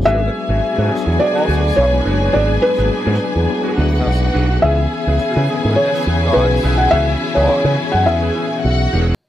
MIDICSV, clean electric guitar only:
0, 0, Header, 1, 3, 480
1, 0, Start_track
1, 0, Tempo, 572519
1, 44, Time_signature, 4, 2, 24, 8
1, 7670, End_track
2, 0, Start_track
2, 0, Title_t, "Clean electric guitar"
2, 0, Program_c, 0, 27
2, 45, Note_on_c, 0, 62, 80
2, 51, Note_on_c, 0, 66, 88
2, 59, Note_on_c, 0, 71, 82
2, 165, Note_off_c, 0, 71, 0
2, 174, Note_off_c, 0, 66, 0
2, 191, Note_off_c, 0, 62, 0
2, 412, Note_on_c, 0, 71, 61
2, 419, Note_on_c, 0, 66, 63
2, 427, Note_on_c, 0, 62, 59
2, 516, Note_off_c, 0, 71, 0
2, 517, Note_off_c, 0, 62, 0
2, 519, Note_off_c, 0, 66, 0
2, 650, Note_on_c, 0, 71, 80
2, 658, Note_on_c, 0, 66, 66
2, 664, Note_on_c, 0, 62, 60
2, 753, Note_off_c, 0, 62, 0
2, 759, Note_off_c, 0, 66, 0
2, 762, Note_off_c, 0, 71, 0
2, 1134, Note_on_c, 0, 71, 80
2, 1142, Note_on_c, 0, 66, 73
2, 1150, Note_on_c, 0, 62, 66
2, 1233, Note_off_c, 0, 62, 0
2, 1243, Note_on_c, 0, 62, 56
2, 1245, Note_off_c, 0, 66, 0
2, 1249, Note_off_c, 0, 71, 0
2, 1256, Note_on_c, 0, 66, 62
2, 1259, Note_on_c, 0, 71, 75
2, 1356, Note_off_c, 0, 71, 0
2, 1361, Note_off_c, 0, 62, 0
2, 1367, Note_off_c, 0, 66, 0
2, 1723, Note_on_c, 0, 62, 82
2, 1734, Note_on_c, 0, 66, 92
2, 1740, Note_on_c, 0, 71, 78
2, 1846, Note_off_c, 0, 71, 0
2, 1856, Note_off_c, 0, 66, 0
2, 1856, Note_on_c, 0, 71, 64
2, 1859, Note_off_c, 0, 62, 0
2, 1866, Note_on_c, 0, 66, 52
2, 1869, Note_on_c, 0, 62, 52
2, 1954, Note_off_c, 0, 62, 0
2, 1958, Note_off_c, 0, 71, 0
2, 1963, Note_off_c, 0, 66, 0
2, 1965, Note_on_c, 0, 62, 88
2, 1976, Note_on_c, 0, 66, 82
2, 1980, Note_on_c, 0, 71, 95
2, 2087, Note_off_c, 0, 71, 0
2, 2098, Note_off_c, 0, 66, 0
2, 2112, Note_off_c, 0, 62, 0
2, 2326, Note_on_c, 0, 71, 64
2, 2334, Note_on_c, 0, 66, 57
2, 2343, Note_on_c, 0, 62, 60
2, 2428, Note_off_c, 0, 62, 0
2, 2433, Note_off_c, 0, 71, 0
2, 2434, Note_off_c, 0, 66, 0
2, 2563, Note_on_c, 0, 71, 84
2, 2570, Note_on_c, 0, 66, 84
2, 2577, Note_on_c, 0, 62, 70
2, 2668, Note_off_c, 0, 62, 0
2, 2674, Note_off_c, 0, 66, 0
2, 2678, Note_off_c, 0, 71, 0
2, 3045, Note_on_c, 0, 71, 78
2, 3050, Note_on_c, 0, 66, 76
2, 3056, Note_on_c, 0, 62, 65
2, 3146, Note_off_c, 0, 62, 0
2, 3155, Note_off_c, 0, 66, 0
2, 3156, Note_on_c, 0, 62, 58
2, 3158, Note_off_c, 0, 71, 0
2, 3165, Note_on_c, 0, 66, 61
2, 3168, Note_on_c, 0, 71, 67
2, 3276, Note_off_c, 0, 71, 0
2, 3277, Note_off_c, 0, 62, 0
2, 3282, Note_off_c, 0, 66, 0
2, 3637, Note_on_c, 0, 62, 90
2, 3644, Note_on_c, 0, 66, 93
2, 3650, Note_on_c, 0, 71, 94
2, 3760, Note_off_c, 0, 71, 0
2, 3769, Note_off_c, 0, 66, 0
2, 3770, Note_on_c, 0, 71, 62
2, 3776, Note_off_c, 0, 62, 0
2, 3779, Note_on_c, 0, 66, 61
2, 3786, Note_on_c, 0, 62, 55
2, 3875, Note_off_c, 0, 71, 0
2, 3879, Note_off_c, 0, 66, 0
2, 3883, Note_off_c, 0, 62, 0
2, 3888, Note_on_c, 0, 64, 80
2, 3896, Note_on_c, 0, 68, 84
2, 3902, Note_on_c, 0, 71, 91
2, 4009, Note_off_c, 0, 71, 0
2, 4019, Note_off_c, 0, 68, 0
2, 4033, Note_off_c, 0, 64, 0
2, 4257, Note_on_c, 0, 71, 62
2, 4266, Note_on_c, 0, 68, 66
2, 4272, Note_on_c, 0, 64, 52
2, 4358, Note_off_c, 0, 71, 0
2, 4360, Note_off_c, 0, 64, 0
2, 4362, Note_off_c, 0, 68, 0
2, 4496, Note_on_c, 0, 71, 99
2, 4505, Note_on_c, 0, 68, 74
2, 4509, Note_on_c, 0, 64, 65
2, 4603, Note_off_c, 0, 64, 0
2, 4607, Note_off_c, 0, 68, 0
2, 4612, Note_off_c, 0, 71, 0
2, 4979, Note_on_c, 0, 71, 86
2, 4987, Note_on_c, 0, 68, 76
2, 4994, Note_on_c, 0, 64, 65
2, 5084, Note_off_c, 0, 64, 0
2, 5090, Note_off_c, 0, 68, 0
2, 5094, Note_on_c, 0, 64, 52
2, 5098, Note_off_c, 0, 71, 0
2, 5100, Note_on_c, 0, 68, 63
2, 5108, Note_on_c, 0, 71, 61
2, 5206, Note_off_c, 0, 64, 0
2, 5207, Note_off_c, 0, 71, 0
2, 5209, Note_off_c, 0, 68, 0
2, 5562, Note_on_c, 0, 64, 95
2, 5565, Note_on_c, 0, 68, 97
2, 5573, Note_on_c, 0, 71, 99
2, 5674, Note_off_c, 0, 71, 0
2, 5681, Note_off_c, 0, 68, 0
2, 5684, Note_on_c, 0, 71, 59
2, 5687, Note_off_c, 0, 64, 0
2, 5691, Note_on_c, 0, 68, 52
2, 5697, Note_on_c, 0, 64, 50
2, 5788, Note_off_c, 0, 64, 0
2, 5791, Note_off_c, 0, 71, 0
2, 5794, Note_off_c, 0, 68, 0
2, 5799, Note_on_c, 0, 64, 81
2, 5808, Note_on_c, 0, 68, 88
2, 5814, Note_on_c, 0, 71, 83
2, 5924, Note_off_c, 0, 71, 0
2, 5935, Note_off_c, 0, 68, 0
2, 5948, Note_off_c, 0, 64, 0
2, 6167, Note_on_c, 0, 71, 67
2, 6176, Note_on_c, 0, 68, 60
2, 6186, Note_on_c, 0, 64, 54
2, 6272, Note_off_c, 0, 71, 0
2, 6276, Note_off_c, 0, 64, 0
2, 6277, Note_off_c, 0, 68, 0
2, 6409, Note_on_c, 0, 71, 82
2, 6417, Note_on_c, 0, 68, 80
2, 6427, Note_on_c, 0, 64, 65
2, 6516, Note_off_c, 0, 64, 0
2, 6521, Note_off_c, 0, 68, 0
2, 6526, Note_off_c, 0, 71, 0
2, 6892, Note_on_c, 0, 71, 82
2, 6899, Note_on_c, 0, 68, 80
2, 6905, Note_on_c, 0, 64, 69
2, 6993, Note_off_c, 0, 64, 0
2, 7003, Note_off_c, 0, 68, 0
2, 7003, Note_on_c, 0, 64, 65
2, 7007, Note_off_c, 0, 71, 0
2, 7014, Note_on_c, 0, 68, 62
2, 7017, Note_on_c, 0, 71, 64
2, 7119, Note_off_c, 0, 64, 0
2, 7123, Note_off_c, 0, 71, 0
2, 7124, Note_off_c, 0, 68, 0
2, 7485, Note_on_c, 0, 64, 77
2, 7492, Note_on_c, 0, 68, 82
2, 7499, Note_on_c, 0, 71, 86
2, 7602, Note_off_c, 0, 71, 0
2, 7610, Note_off_c, 0, 68, 0
2, 7612, Note_on_c, 0, 71, 66
2, 7617, Note_off_c, 0, 64, 0
2, 7620, Note_on_c, 0, 68, 64
2, 7627, Note_on_c, 0, 64, 53
2, 7670, Note_off_c, 0, 64, 0
2, 7670, Note_off_c, 0, 68, 0
2, 7670, Note_off_c, 0, 71, 0
2, 7670, End_track
3, 0, Start_track
3, 0, Title_t, "Muted clean electric guitar strokes"
3, 175, Note_on_c, 9, 29, 40
3, 259, Note_off_c, 9, 29, 0
3, 288, Note_on_c, 9, 29, 41
3, 372, Note_off_c, 9, 29, 0
3, 528, Note_on_c, 9, 29, 29
3, 611, Note_off_c, 9, 29, 0
3, 763, Note_on_c, 9, 29, 43
3, 847, Note_off_c, 9, 29, 0
3, 893, Note_on_c, 9, 29, 51
3, 977, Note_off_c, 9, 29, 0
3, 1006, Note_on_c, 9, 29, 38
3, 1089, Note_off_c, 9, 29, 0
3, 1366, Note_on_c, 9, 29, 41
3, 1450, Note_off_c, 9, 29, 0
3, 1487, Note_on_c, 9, 29, 44
3, 1571, Note_off_c, 9, 29, 0
3, 1616, Note_on_c, 9, 29, 44
3, 1700, Note_off_c, 9, 29, 0
3, 2097, Note_on_c, 9, 29, 42
3, 2181, Note_off_c, 9, 29, 0
3, 2206, Note_on_c, 9, 29, 49
3, 2290, Note_off_c, 9, 29, 0
3, 2813, Note_on_c, 9, 29, 55
3, 2897, Note_off_c, 9, 29, 0
3, 2925, Note_on_c, 9, 29, 28
3, 3008, Note_off_c, 9, 29, 0
3, 3286, Note_on_c, 9, 29, 51
3, 3370, Note_off_c, 9, 29, 0
3, 3400, Note_on_c, 9, 29, 42
3, 3484, Note_off_c, 9, 29, 0
3, 3524, Note_on_c, 9, 29, 47
3, 3607, Note_off_c, 9, 29, 0
3, 4019, Note_on_c, 9, 29, 38
3, 4103, Note_off_c, 9, 29, 0
3, 4132, Note_on_c, 9, 29, 46
3, 4216, Note_off_c, 9, 29, 0
3, 4370, Note_on_c, 9, 29, 38
3, 4453, Note_off_c, 9, 29, 0
3, 4613, Note_on_c, 9, 29, 46
3, 4696, Note_off_c, 9, 29, 0
3, 4739, Note_on_c, 9, 29, 42
3, 4823, Note_off_c, 9, 29, 0
3, 4853, Note_on_c, 9, 29, 44
3, 4937, Note_off_c, 9, 29, 0
3, 5217, Note_on_c, 9, 29, 47
3, 5301, Note_off_c, 9, 29, 0
3, 5329, Note_on_c, 9, 29, 48
3, 5413, Note_off_c, 9, 29, 0
3, 5454, Note_on_c, 9, 29, 43
3, 5538, Note_off_c, 9, 29, 0
3, 5934, Note_on_c, 9, 29, 38
3, 6018, Note_off_c, 9, 29, 0
3, 6048, Note_on_c, 9, 29, 44
3, 6132, Note_off_c, 9, 29, 0
3, 6286, Note_on_c, 9, 29, 48
3, 6370, Note_off_c, 9, 29, 0
3, 6658, Note_on_c, 9, 29, 44
3, 6742, Note_off_c, 9, 29, 0
3, 6770, Note_on_c, 9, 29, 42
3, 6854, Note_off_c, 9, 29, 0
3, 7244, Note_on_c, 9, 29, 40
3, 7327, Note_off_c, 9, 29, 0
3, 7373, Note_on_c, 9, 29, 48
3, 7457, Note_off_c, 9, 29, 0
3, 7670, End_track
0, 0, End_of_file